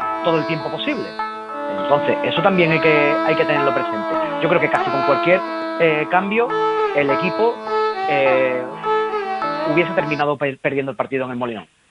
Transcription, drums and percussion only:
0.01 tabla na, tabla ge
0.60 tabla tin, tabla ge
1.19 tabla na
1.49 tabla na
1.78 tabla na, tabla ge
2.09 tabla te
2.37 tabla na, tabla ge
2.96 tabla tin, tabla ge
3.56 tabla na
4.14 tabla na, tabla ge
4.44 tabla te
4.73 tabla na
5.03 tabla na
5.32 tabla te
5.48 tabla te
5.62 tabla ke
5.77 tabla te
5.90 tabla tin
6.50 tabla na
7.09 tabla na, tabla ge
7.67 tabla tin, tabla ge
8.26 tabla na, tabla ge
8.55 tabla te
8.84 tabla na, tabla ge
9.13 tabla te
9.42 tabla na, tabla ge
10.00 tabla tin, tabla ge

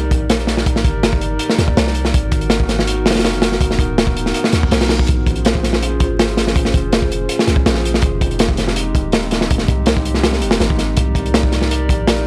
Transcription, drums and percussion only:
0.11 kick, closed hi-hat
0.30 snare, closed hi-hat
0.39 closed hi-hat
0.47 snare, closed hi-hat
0.57 snare
0.66 kick, closed hi-hat
0.76 snare
0.84 kick, closed hi-hat
1.03 snare, closed hi-hat
1.13 kick
1.21 closed hi-hat
1.39 closed hi-hat
1.50 snare
1.59 snare, closed hi-hat
1.68 kick
1.77 snare, closed hi-hat
1.87 snare
1.95 closed hi-hat
2.05 snare
2.14 kick, closed hi-hat
2.32 kick, closed hi-hat
2.41 closed hi-hat
2.50 snare, closed hi-hat
2.60 kick
2.69 snare, closed hi-hat
2.79 snare
2.87 closed hi-hat
3.06 snare, closed hi-hat
3.10 snare, closed hi-hat
3.15 snare, closed hi-hat
3.19 snare, closed hi-hat
3.25 snare, closed hi-hat
3.33 closed hi-hat
3.42 snare, closed hi-hat
3.52 snare
3.61 kick, closed hi-hat
3.71 snare
3.79 kick, closed hi-hat
3.98 snare, closed hi-hat
4.07 kick
4.17 closed hi-hat
4.26 snare
4.34 closed hi-hat
4.44 snare
4.52 snare, closed hi-hat
4.63 kick
4.71 snare, closed hi-hat
4.81 snare, closed hi-hat
4.89 snare, closed hi-hat
4.99 kick
5.08 kick, closed hi-hat
5.27 kick, closed hi-hat
5.36 closed hi-hat
5.45 snare, closed hi-hat
5.55 kick
5.63 snare, closed hi-hat
5.73 snare
5.82 closed hi-hat
6.00 kick, closed hi-hat
6.19 snare, closed hi-hat
6.29 closed hi-hat
6.37 snare, closed hi-hat
6.47 snare
6.56 kick, closed hi-hat
6.65 snare
6.74 kick, closed hi-hat
6.92 snare, closed hi-hat
7.02 kick
7.12 closed hi-hat
7.29 closed hi-hat
7.39 snare
7.47 snare, closed hi-hat
7.56 kick
7.66 snare, closed hi-hat
7.74 snare
7.85 closed hi-hat
7.94 snare
8.02 kick, closed hi-hat
8.21 kick, closed hi-hat
8.31 closed hi-hat
8.39 snare, closed hi-hat
8.49 kick
8.57 snare, closed hi-hat
8.67 snare
8.76 closed hi-hat
8.95 kick, closed hi-hat
9.12 snare, closed hi-hat
9.23 closed hi-hat
9.31 snare, closed hi-hat
9.41 snare
9.50 kick, closed hi-hat
9.58 snare
9.68 kick, closed hi-hat
9.86 snare, closed hi-hat
9.97 kick
10.05 closed hi-hat
10.14 snare
10.23 snare, closed hi-hat
10.33 snare
10.42 closed hi-hat
10.51 snare, closed hi-hat
10.60 snare, closed hi-hat
10.70 kick
10.79 snare, closed hi-hat
10.97 kick, closed hi-hat
11.15 kick, closed hi-hat
11.26 closed hi-hat
11.34 snare, closed hi-hat
11.43 kick
11.52 snare, closed hi-hat
11.61 snare
11.71 closed hi-hat
11.89 kick, closed hi-hat
12.07 snare, closed hi-hat
12.16 closed hi-hat

